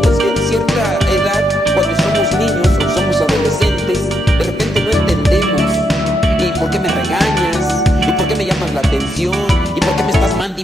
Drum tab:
HH |xxxxxxxxxxxxxxxx|xxxxxxxxxxxxxxxx|xxxxxxxxxxxxxxxx|xxxxxxxxxxxxxxxx|
SD |----o-------o---|----o-------o---|----o-------o---|----o-------o---|
T1 |----------------|-------------o--|----------------|----------------|
T2 |----------------|--------------o-|----------------|----------------|
FT |----------------|---------------o|----------------|----------------|
BD |o-----o---------|o-----o---o-----|o-----o---------|o-----o---o---o-|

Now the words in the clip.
Pues en cierta edad, cuando somos niños o somos adolescentes, de repente no entendemos. ¿Y por qué me regañas? ¿Y por qué me llamas la atención? ¿Y por qué me estás mande